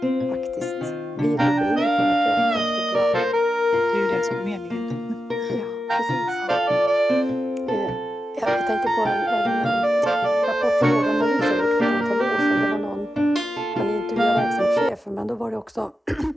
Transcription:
Already playing: steel-string acoustic guitar F#3 F4
0.02 steel-string acoustic guitar C4
0.20 steel-string acoustic guitar A2
0.61 steel-string acoustic guitar F4
0.81 steel-string acoustic guitar D#3
1.19 steel-string acoustic guitar D3
1.39 steel-string acoustic guitar C3 D4, harmonica F5 G5 A#5
1.58 harmonica G5
1.76 steel-string acoustic guitar A#4, harmonica F5
1.98 steel-string acoustic guitar G3 D4
2.37 steel-string acoustic guitar A#3
2.55 steel-string acoustic guitar G2, harmonica D#5
2.95 steel-string acoustic guitar A#4, harmonica D5
3.13 steel-string acoustic guitar G3, harmonica F4 A4 C5
3.33 harmonica A#4
3.73 steel-string acoustic guitar G2 F4
4.12 steel-string acoustic guitar F4
4.30 steel-string acoustic guitar G3 F4
4.70 steel-string acoustic guitar A#3
4.90 steel-string acoustic guitar D3
5.30 steel-string acoustic guitar A#4
5.50 steel-string acoustic guitar G3
5.90 harmonica F5 G5 A#5
6.09 steel-string acoustic guitar D3 F4
6.29 harmonica F#5
6.49 steel-string acoustic guitar A4, harmonica C5 D5 F5
6.68 steel-string acoustic guitar F#3 F4, harmonica D5
6.87 harmonica D5
7.09 steel-string acoustic guitar C4
7.29 steel-string acoustic guitar A2
7.68 steel-string acoustic guitar A4
7.88 steel-string acoustic guitar F#3
8.46 steel-string acoustic guitar G2 F4, harmonica A#4 D5 G5
8.86 steel-string acoustic guitar A4, harmonica A#5
9.05 steel-string acoustic guitar G3 F4, harmonica G5
9.27 harmonica F5
9.45 steel-string acoustic guitar A#3, harmonica G5
9.63 steel-string acoustic guitar D3, harmonica F5
9.84 harmonica D5
10.03 steel-string acoustic guitar A4, harmonica C5 D5 F5
10.22 steel-string acoustic guitar G3, harmonica D5
10.44 harmonica C5
10.63 harmonica D5
10.81 steel-string acoustic guitar C3 D4, harmonica F#4 A#4 C#5
11.02 harmonica C5
11.20 steel-string acoustic guitar A#4, harmonica A#4
11.39 steel-string acoustic guitar G3 D4, harmonica F4 A4 C5
11.61 harmonica A#4
11.80 steel-string acoustic guitar A#3, harmonica A#3 D4 G4
11.99 steel-string acoustic guitar G2, harmonica A#4
12.21 harmonica G4
12.38 steel-string acoustic guitar D4
12.57 steel-string acoustic guitar G3
13.16 steel-string acoustic guitar G2 D4
13.35 steel-string acoustic guitar F4
13.56 steel-string acoustic guitar A4
13.76 steel-string acoustic guitar G3 F4
14.16 steel-string acoustic guitar A#3, harmonica F5
14.36 steel-string acoustic guitar D3, harmonica G5
14.59 harmonica D5
14.76 steel-string acoustic guitar A4, harmonica A#4

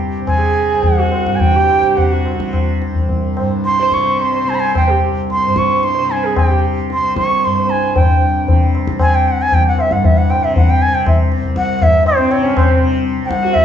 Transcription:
Already playing: tanpura C2 G2 C3, sarangi G4
0.21 tanpura C3
0.27 bansuri G#5, tabla na, tabla ge
0.41 sarangi G#4
0.74 tanpura C2
0.83 bansuri F#5, tabla tin, tabla ge
0.99 sarangi F#4
1.12 tabla na
1.26 tanpura G2, tabla ke
1.35 bansuri G#5
1.40 bansuri G5, tabla tin, tabla ge
1.56 sarangi G4
1.69 tabla na
1.81 tanpura C3, tabla ke
1.97 bansuri F#5, tabla tin, tabla ge
2.12 sarangi F#4
2.25 tabla na
2.34 tanpura C3
2.40 tabla ke
2.53 tabla na, tabla ge
2.82 tabla te
2.86 tanpura C2
2.95 tabla ge
3.09 tabla tin, tabla ge
3.37 tanpura G2, tabla na
3.64 bansuri C6, tabla te
3.79 sarangi C5
3.92 tanpura C3, bansuri C#6, tabla ke
4.20 bansuri C6, tabla te
4.35 sarangi C5
4.45 tanpura C3, tabla te
4.50 bansuri G#5
4.55 bansuri B5
4.60 bansuri G#5
4.75 bansuri G5, tabla na, tabla ge
4.90 sarangi G4
4.96 tanpura C2
5.30 bansuri C6, tabla te
5.44 tanpura G2, sarangi C5
5.56 bansuri C#6, tabla ke
5.83 bansuri C6, tabla te
5.96 tanpura C3, sarangi C5
6.10 bansuri G#5, tabla te
6.25 sarangi G#4
6.36 bansuri G5, tabla na, tabla ge
6.46 tanpura C3
6.51 sarangi G4
6.90 bansuri C6, tabla te
6.96 tanpura C2
7.04 sarangi C5
7.16 bansuri C#6, tabla ke
7.43 tanpura G2, bansuri C6, tabla te
7.58 sarangi C5
7.69 bansuri G#5, tabla te
7.95 tanpura G2, bansuri G5, tabla tin, tabla ge
8.45 tanpura C3, tabla tin, tabla ge
8.75 tabla na
8.87 tabla ke
8.94 tanpura C3
8.99 bansuri G#5, tabla na, tabla ge
9.15 bansuri G5
9.28 bansuri F#5
9.42 tanpura C2, bansuri G#5
9.52 bansuri G5, tabla tin, tabla ge
9.68 bansuri F#5
9.79 bansuri E5, tabla na
9.91 tanpura G2, bansuri F#5, tabla ke
10.04 bansuri E5, tabla tin, tabla ge
10.18 bansuri F#5
10.30 bansuri G5, tabla na
10.39 tanpura C3
10.44 bansuri E5
10.56 bansuri F#5, tabla tin, tabla ge
10.70 bansuri G5
10.82 bansuri G#5
10.88 tanpura C3
10.94 bansuri G5
11.07 bansuri E5, tabla na, tabla ge
11.32 tabla te
11.36 tanpura C2
11.44 tabla ge
11.56 bansuri F#5, tabla ke
11.81 tanpura G2, bansuri E5, tabla tin, tabla ge
12.06 bansuri C5, tabla na
12.19 sarangi C4
12.31 tanpura C3, bansuri C#5, tabla na
12.44 sarangi C#4
12.57 bansuri C5, tabla na, tabla ge
12.69 sarangi C4
12.78 tanpura C3
13.22 tanpura C2, bansuri G5
13.29 bansuri F#5, tabla ke
13.43 sarangi F#4
13.54 bansuri E5, tabla tin, tabla ge

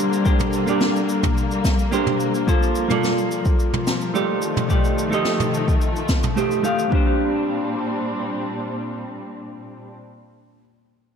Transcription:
Already playing: string section D3 G3 A#3, clean electric guitar A#3 D4 G4 C5
0.13 cabasa
0.25 clean electric guitar A#3 D4 G4 C5, kick, cabasa
0.40 mid tom, cabasa
0.53 cabasa
0.66 clean electric guitar A#3 D4 G4 D5, cabasa
0.81 snare, cabasa
0.96 cabasa
1.09 cabasa
1.23 kick, mid tom, cabasa
1.38 cabasa
1.51 cabasa
1.64 kick, snare, cabasa
1.79 cabasa
1.91 clean electric guitar A#3 D4 G4 C5, cabasa
2.07 mid tom
2.20 cabasa
2.35 cabasa
2.47 string section F3, clean electric guitar A#3 F4 A4 C5, kick, cabasa
2.63 cabasa
2.75 cabasa
2.88 clean electric guitar A#3 F4 A4 D5, mid tom, cabasa
3.04 snare, cabasa
3.18 cabasa
3.31 cabasa
3.45 kick, cabasa
3.60 cabasa
3.73 mid tom
3.87 snare, cabasa
4.01 cabasa
4.14 clean electric guitar A3 D#4 G4 D5, cabasa
4.42 string section D#3 A3, cabasa
4.57 mid tom, cabasa
4.69 clean electric guitar A3 D#4 G4 D5, kick, cabasa
4.85 cabasa
4.98 cabasa
5.10 clean electric guitar A3 D#4 G4 D#5, cabasa
5.25 snare, cabasa
5.40 mid tom, cabasa
5.54 cabasa
5.68 kick, cabasa
5.81 cabasa
5.96 cabasa
6.09 kick, snare, cabasa
6.23 mid tom, cabasa
6.36 clean electric guitar A3 D#4 G4 C5, cabasa
6.51 cabasa
6.63 clean electric guitar A3 D#4 G4 F5, cabasa
6.79 cabasa
6.89 string section A#2 G3 C4 D4, clean electric guitar A#3 D4 G4, kick
6.95 clean electric guitar C5

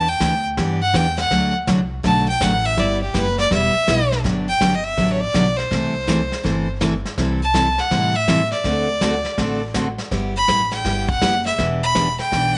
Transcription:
Already playing: upright bass E2, fiddle A5
0.09 fiddle G5
0.20 upright bass D2, steel-string acoustic guitar E3 B3 D4 G4, kick, snare, hi-hat pedal
0.57 upright bass G2, steel-string acoustic guitar E3 B3 D4 G4, brush sweep, kick, snare
0.82 fiddle F#5
0.93 upright bass E2, steel-string acoustic guitar E3 B3 D4 G4, fiddle G5, kick, snare, hi-hat pedal
1.18 fiddle F#5, snare
1.31 upright bass D2, steel-string acoustic guitar D3 F#3 A3 D4 F#4, brush sweep, kick, snare
1.67 upright bass C2, steel-string acoustic guitar D3 F#3 A3 D4 F#4, kick, snare, hi-hat pedal
2.03 upright bass B1, steel-string acoustic guitar D3 F#3 A3 D4 F#4, fiddle A5, brush sweep, kick, snare
2.29 fiddle G5
2.40 upright bass A1, steel-string acoustic guitar D3 F#3 A3 D4 F#4, fiddle F#5, kick, snare, hi-hat pedal
2.65 fiddle E5
2.77 upright bass G1, steel-string acoustic guitar G3 B3 E4 G4, fiddle D5, brush sweep, kick, snare
3.03 fiddle G4
3.14 upright bass F#1, steel-string acoustic guitar G3 B3 E4 G4, fiddle B4, kick, snare, hi-hat pedal
3.38 fiddle D5, snare
3.50 upright bass E1, steel-string acoustic guitar G3 B3 E4 G4, fiddle E5, brush sweep, kick, snare
3.75 muted upright bass stroke
3.87 upright bass B1, steel-string acoustic guitar G3 B3 E4 G4, kick, snare, hi-hat pedal
4.12 snare
4.24 upright bass G1, steel-string acoustic guitar D3 F#3 B3 D4 G4, brush sweep, kick, snare
4.49 fiddle G5
4.61 upright bass G1, steel-string acoustic guitar D3 F#3 B3 D4 G4, kick, snare, hi-hat pedal
4.76 fiddle D#5
4.84 fiddle E5
4.97 upright bass A1, steel-string acoustic guitar D3 F#3 B3 D4 G4, brush sweep, kick, snare
5.13 fiddle C#5
5.20 fiddle D5
5.34 upright bass B1, steel-string acoustic guitar D3 F#3 B3 D4 G4, kick, snare, hi-hat pedal
5.57 fiddle C5, snare
5.71 upright bass C2, steel-string acoustic guitar C3 E3 A3 E4 A4, brush sweep, kick, snare
6.07 steel-string acoustic guitar C3 E3 A3 E4 A4, kick, snare, hi-hat pedal
6.32 snare
6.43 upright bass G1, steel-string acoustic guitar C3 E3 A3 E4 A4, brush sweep, kick, snare
6.81 steel-string acoustic guitar C3 E3 A3 E4 A4, kick, snare, hi-hat pedal
7.05 snare
7.18 upright bass C2, steel-string acoustic guitar C3 E3 G3 C4 E4 A4, brush sweep, kick, snare
7.43 fiddle A5
7.54 steel-string acoustic guitar C3 E3 G3 C4 E4 A4, kick, snare, hi-hat pedal
7.78 fiddle F#5, snare
7.91 upright bass A2, steel-string acoustic guitar C3 E3 G3 C4 E4 A4, brush sweep, kick, snare
8.16 fiddle E5
8.28 steel-string acoustic guitar C3 E3 G3 C4 E4 A4, kick, snare, hi-hat pedal
8.52 fiddle D5, snare
8.64 upright bass D2, steel-string acoustic guitar D3 A3 C4 F#4 A4, brush sweep, kick, snare
9.01 steel-string acoustic guitar D3 A3 C4 F#4 A4, kick, snare, hi-hat pedal
9.25 snare
9.38 upright bass A1, steel-string acoustic guitar D3 A3 C4 F#4 A4, brush sweep, kick, snare
9.74 steel-string acoustic guitar D3 A3 C4 F#4 A4, kick, snare, hi-hat pedal
9.98 snare
10.11 upright bass G1, steel-string acoustic guitar G3 B3 E4 G4, brush sweep, kick, snare
10.37 fiddle B5
10.47 upright bass A1, steel-string acoustic guitar G3 B3 E4 G4, kick, snare, hi-hat pedal
10.72 fiddle G5, snare
10.84 upright bass G1, steel-string acoustic guitar G3 B3 E4 G4, brush sweep, kick, snare
11.09 fiddle F#5, kick
11.21 upright bass F#1, steel-string acoustic guitar G3 B3 E4 G4, kick, snare, hi-hat pedal
11.46 fiddle E5, snare
11.58 upright bass E1, steel-string acoustic guitar E3 B3 D4 G4, brush sweep, kick, snare
11.83 fiddle B5
11.95 steel-string acoustic guitar E3 B3 D4 G4, kick, snare, hi-hat pedal
12.19 fiddle G5, snare
12.32 upright bass B1, steel-string acoustic guitar E3 B3 D4 G4, brush sweep, kick, snare

